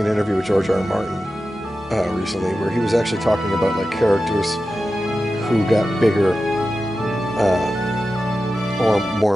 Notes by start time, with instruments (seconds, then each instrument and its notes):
Already playing: felt piano F#2 A3 D4 F#4, harp B2 F#3 B3 D4 F#4 D5 F#5, cello section E3, french horn section B3, viola section E4, flute E5, oboe E5
0.10 double bass section D2, felt piano D2, harp D3, cello section F#3, french horn section E4, viola section F#4, violin section F#5, flute F#5
0.28 harp D4
0.48 felt piano A2, harp F#3
0.87 double bass section D2, felt piano A3 E4 F#4
1.24 felt piano F#3, cello section G#3, viola section G#4, harp E5, violin section G#5, flute G#5
1.62 double bass section D2, cello section A3, felt piano A3 E4 F#4, viola section A4, oboe D5, harp E5, violin section A5, flute A5
1.81 harp F#4
2.01 felt piano A2, cello section F#3, harp E4, viola section F#4, flute F#5, violin section F#5
2.21 harp F#3, cello section G#3, viola section G#4, flute G#5, violin section G#5
2.39 double bass section E2, felt piano E2, harp E3, cello section A3, french horn section B3, viola section A4, oboe C#5, flute A5, violin section A5
2.58 harp B3
2.77 felt piano B2, harp E4, oboe B4
3.15 double bass section E2, felt piano A3 E4 B4, cello section B3, harp B4, viola section B4, oboe E5, flute B5, violin section B5
3.33 harp E5
3.54 felt piano A3
3.91 double bass section E2, cello section A3, felt piano A3 E4 B4, viola section A4, oboe C#5, flute A5, violin section A5
4.10 harp E5
4.30 felt piano B2, oboe D5
4.48 harp E4
4.66 double bass section A1, felt piano A1, harp A2, french horn section C#3 E4, cello section G#3, viola section G#4, oboe C#5, flute G#5, violin section G#5
4.86 harp E3
5.05 felt piano E2, harp C#3, oboe E5
5.24 harp E4
5.43 double bass section A1, cello section F#3, felt piano A3 E4, viola section F#4, oboe E5, flute F#5, violin section F#5
5.47 felt piano C#5
5.63 harp C#6
5.81 felt piano A3, oboe D5, harp E5
6.20 double bass section A1, cello section G#3, felt piano G#3 E4, viola section G#4, oboe C#5, harp E5, flute G#5, violin section G#5
6.24 felt piano C#5
6.40 harp C#5
6.58 felt piano E2, harp E4, oboe E5
6.79 harp C#4
6.97 double bass section B1, felt piano B1, harp B2, french horn section F#3 D4, cello section A3, viola section A4, oboe D5, violin section A5, flute A5
7.17 harp F#3
7.36 felt piano F#2, harp B3
7.55 harp D4
7.75 felt piano F#3 D4 B4, harp F#4, oboe F#5
8.15 felt piano F#3, harp D5, oboe D5
8.35 harp F#5
8.54 felt piano F#3 D4 B4, cello section D4, viola section D5, oboe E5, flute D6, violin section D6
8.74 harp B4
8.94 felt piano F#2, harp D4
9.13 harp B3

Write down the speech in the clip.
an interview with George R. R. Martin uh, recently where he was actually talking about like characters who got bigger uh, or more